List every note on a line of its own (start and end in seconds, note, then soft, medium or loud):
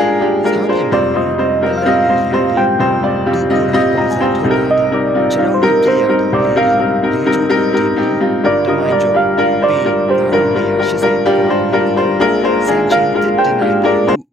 0.00 0.88 A#1 medium
0.00 0.88 A#2 medium
0.00 0.20 G#3 loud
0.00 0.21 D4 medium
0.00 0.21 F4 medium
0.00 0.22 G4 medium
0.00 0.94 G#4 loud
0.00 0.45 A#4 medium
0.20 0.40 G#3 medium
0.20 0.40 D4 medium
0.20 0.40 F4 medium
0.20 0.40 G4 medium
0.44 0.64 G#3 medium
0.44 0.64 D4 medium
0.44 0.64 F4 medium
0.44 0.64 A#4 medium
0.68 0.87 G#3 medium
0.68 0.87 D4 medium
0.68 0.88 F4 medium
0.68 0.88 C5 medium
0.91 2.76 F1 soft
0.91 2.76 F2 medium
0.91 1.11 G3 medium
0.91 1.11 C4 medium
0.91 1.11 F4 medium
0.91 1.11 C5 medium
0.91 1.18 D5 medium
1.15 1.34 G3 medium
1.15 1.34 C4 medium
1.15 1.34 F4 medium
1.15 1.34 C5 medium
1.15 1.79 D#5 medium
1.38 1.57 G3 medium
1.38 1.58 C4 medium
1.38 1.58 F4 medium
1.38 1.58 C5 medium
1.61 1.81 G3 medium
1.61 1.81 C4 medium
1.61 1.81 F4 medium
1.61 1.82 A#4 medium
1.78 2.59 F5 loud
1.85 2.05 G3 medium
1.85 2.05 C4 medium
1.85 2.05 F4 medium
1.85 2.05 D#5 medium
2.08 2.28 G3 medium
2.08 2.28 C4 medium
2.08 2.28 F4 medium
2.08 2.28 C5 medium
2.32 2.52 G3 medium
2.32 2.52 C4 medium
2.32 2.52 F4 medium
2.32 2.52 C5 medium
2.56 2.75 G3 medium
2.56 2.75 C4 medium
2.56 2.76 F4 medium
2.56 2.76 C5 medium
2.56 3.51 G5 loud
2.79 4.41 F1 soft
2.79 4.41 F2 medium
2.79 2.99 G3 medium
2.79 2.99 C4 medium
2.79 2.99 F4 medium
2.79 2.99 C5 medium
3.03 3.22 G3 medium
3.03 3.22 C4 medium
3.03 3.22 F4 medium
3.03 3.23 D5 medium
3.26 3.45 G3 medium
3.26 3.46 C4 medium
3.26 3.46 F4 medium
3.26 3.46 G4 medium
3.50 3.69 G3 medium
3.50 3.69 C4 medium
3.50 3.70 F4 medium
3.50 3.70 D#5 medium
3.73 3.93 G3 medium
3.73 3.93 C4 medium
3.73 3.93 F4 medium
3.73 3.93 D#5 loud
3.97 4.16 G3 medium
3.97 4.17 C4 medium
3.97 4.17 F4 medium
3.97 4.17 D#5 medium
3.97 4.10 A#5 medium
4.10 4.20 G#5 medium
4.20 4.40 G3 medium
4.20 4.40 C4 medium
4.20 4.40 F4 medium
4.20 4.40 C5 medium
4.20 4.65 G5 medium
4.44 6.29 C2 medium
4.44 6.29 C3 medium
4.44 4.83 G3 medium
4.44 4.83 C4 medium
4.44 4.84 D#4 medium
4.44 4.51 A4 medium
4.51 4.87 A#4 medium
4.71 4.91 D#5 medium
4.91 5.10 G3 medium
4.91 5.10 C4 medium
4.91 5.11 D#4 medium
4.91 5.11 A#4 medium
4.91 5.56 D5 medium
5.14 5.34 G3 medium
5.14 5.34 C4 medium
5.14 5.34 D#4 medium
5.14 5.34 F4 medium
5.38 5.57 G3 medium
5.38 5.57 C4 medium
5.38 5.58 D#4 medium
5.38 5.58 F4 medium
5.54 5.66 C5 medium
5.62 5.81 G3 medium
5.62 5.81 C4 medium
5.62 5.81 D#4 medium
5.62 5.81 A#4 loud
5.62 5.89 A#4 medium
5.85 6.04 G3 medium
5.85 6.04 C4 medium
5.85 6.05 D#4 medium
5.85 6.05 A#4 medium
5.85 6.36 C5 loud
6.08 6.28 G3 medium
6.08 6.28 C4 medium
6.08 6.28 D#4 medium
6.08 6.28 A#4 medium
6.32 8.17 C2 medium
6.32 8.17 C3 medium
6.32 6.51 G3 medium
6.32 6.52 C4 medium
6.32 6.52 D#4 medium
6.32 6.52 C5 medium
6.32 6.57 D5 medium
6.56 6.75 G3 medium
6.56 6.75 C4 medium
6.56 6.75 D#4 medium
6.56 6.75 A#4 medium
6.56 7.01 F5 loud
6.79 6.98 G3 medium
6.79 6.98 C4 medium
6.79 6.98 D#4 medium
6.79 6.99 A#4 medium
7.02 7.22 G3 medium
7.02 7.22 C4 medium
7.02 7.22 D#4 medium
7.02 7.22 A#4 medium
7.25 7.45 G3 medium
7.25 7.45 C4 medium
7.25 7.45 D#4 medium
7.25 7.46 A#4 medium
7.49 7.69 G3 loud
7.49 7.69 C4 medium
7.49 7.69 D#4 medium
7.49 7.69 A#4 loud
7.73 7.92 G3 medium
7.73 7.92 C4 medium
7.73 7.93 D#4 medium
7.73 7.93 A#4 medium
7.97 8.16 G3 medium
7.97 8.16 C4 medium
7.97 8.16 D#4 medium
7.97 8.16 G4 medium
8.20 8.39 G3 medium
8.20 8.39 C4 medium
8.20 8.40 D#4 medium
8.20 8.40 F4 medium
8.43 10.28 G1 medium
8.43 10.28 G2 medium
8.43 8.63 G3 medium
8.43 8.63 D4 medium
8.43 8.63 F4 medium
8.43 8.63 A#4 medium
8.43 8.67 D5 medium
8.67 8.86 G3 medium
8.67 8.86 D4 medium
8.67 8.87 F4 medium
8.67 8.87 A#4 medium
8.67 8.94 D#5 medium
8.90 9.09 G3 medium
8.90 9.10 D4 medium
8.90 9.10 F4 medium
8.90 9.10 A#4 medium
8.90 9.18 D5 medium
9.14 9.33 G3 medium
9.14 9.33 D4 medium
9.14 9.34 F4 medium
9.14 9.34 G4 medium
9.14 9.65 F5 loud
9.37 9.57 G3 medium
9.37 9.57 D4 medium
9.37 9.57 F4 medium
9.37 9.57 A#4 medium
9.61 9.80 G3 medium
9.61 9.80 D4 medium
9.61 9.81 F4 medium
9.61 9.81 C5 medium
9.61 10.12 D5 loud
9.84 10.04 G3 medium
9.84 10.04 D4 medium
9.84 10.04 F4 medium
9.84 10.04 A#4 medium
10.08 10.27 G3 medium
10.08 10.27 D4 medium
10.08 10.28 F4 medium
10.08 10.28 G4 medium
10.08 10.33 C5 medium
10.32 12.16 G1 medium
10.32 12.16 G2 medium
10.32 10.51 G3 medium
10.32 10.51 D4 medium
10.32 10.51 F4 medium
10.32 10.51 A#4 medium
10.32 11.70 A#4 loud
10.55 10.74 G3 medium
10.55 10.74 D4 medium
10.55 10.74 F4 medium
10.55 10.75 A#4 medium
10.78 10.98 G3 medium
10.78 10.98 D4 medium
10.78 10.98 F4 medium
10.78 10.98 A#4 medium
11.02 11.21 G3 medium
11.02 11.21 D4 medium
11.02 11.21 F4 medium
11.02 11.21 A#4 medium
11.26 11.45 G3 loud
11.26 11.45 D4 loud
11.26 11.45 F4 loud
11.26 11.45 G4 loud
11.49 11.68 G3 medium
11.49 11.68 D4 medium
11.49 11.69 F4 medium
11.49 11.69 C5 medium
11.73 11.92 G3 medium
11.73 11.92 D4 medium
11.73 11.92 F4 medium
11.73 11.92 A#4 medium
11.96 12.15 G3 medium
11.96 12.15 D4 medium
11.96 12.16 F4 medium
11.96 12.16 C5 medium
12.20 14.04 A#1 medium
12.20 14.04 A#2 medium
12.20 12.39 G#3 loud
12.20 12.39 D4 medium
12.20 12.39 F4 medium
12.20 12.39 A#4 loud
12.43 12.62 G#3 medium
12.43 12.62 D4 medium
12.43 12.63 F4 medium
12.43 12.63 C5 medium
12.67 12.86 G#3 medium
12.67 12.86 D4 medium
12.67 12.86 F4 medium
12.67 12.86 G#4 medium
12.91 13.09 G#3 loud
12.91 13.09 D4 medium
12.91 13.10 F4 medium
12.91 13.10 A#4 loud
12.91 13.13 F5 loud
13.14 13.33 G#3 medium
13.14 13.33 D4 medium
13.14 13.33 F4 medium
13.14 13.34 A#4 medium
13.14 13.40 F5 medium
13.37 13.56 G#3 medium
13.37 13.56 D4 medium
13.37 13.56 F4 medium
13.37 13.57 C5 medium
13.37 13.61 G5 loud
13.61 13.79 G#3 medium
13.61 13.80 D4 medium
13.61 13.80 F4 medium
13.61 13.80 G4 medium
13.61 13.83 F5 medium
13.84 14.03 G#3 medium
13.84 14.03 D4 medium
13.84 14.03 F4 medium
13.84 14.03 A#4 medium
13.84 14.16 D5 loud
14.07 14.16 A#1 medium
14.07 14.16 A#2 medium
14.07 14.16 G#3 medium
14.07 14.16 D4 medium
14.07 14.16 F4 medium
14.07 14.16 C5 loud